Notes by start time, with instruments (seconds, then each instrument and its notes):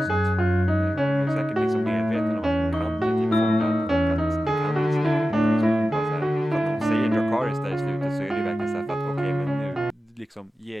Already playing: glockenspiel F#6
0.09 cello F#2, grand piano G#4
0.38 grand piano F4
0.68 grand piano D#4
0.96 cello C#3, grand piano C#4
1.27 grand piano D#4
1.55 cello A2, grand piano F#4
1.86 grand piano E4
2.14 grand piano D#4
2.43 cello E2, grand piano C#4
2.72 grand piano D#4, glockenspiel C#6
3.02 cello A2, grand piano F#4
3.31 grand piano E4, glockenspiel E6
3.60 grand piano D#4
3.89 cello E2, grand piano C#4
4.18 grand piano D#4
4.47 cello D3, grand piano G#4
4.76 grand piano F#4
5.05 grand piano E4
5.33 cello A2, grand piano D4
5.63 grand piano E4
5.92 cello D3, grand piano G#4
6.22 grand piano F#4
6.51 grand piano E4
6.81 cello A2, grand piano D4
7.12 grand piano E4
7.41 cello C#3, grand piano G#4
7.71 grand piano F4
8.01 grand piano C#4
8.29 cello G#2, grand piano F4
8.60 grand piano F4
8.88 cello C#3, grand piano G#4
9.17 grand piano F4
9.47 grand piano C#4
9.75 cello B2, grand piano F4